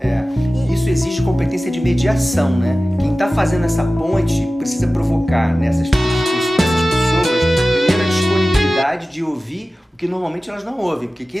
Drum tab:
CC |---------|---------|x--------|
HH |---------|---------|-xxxxxxxx|
SD |---------|---------|--o--oo--|
BD |---------|---------|o-------o|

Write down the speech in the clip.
É. E isso exige competência de mediação, né? Quem está fazendo essa ponte precisa provocar nessas, nessas pessoas, primeiro, a disponibilidade de ouvir o que normalmente elas não ouvem, porque quem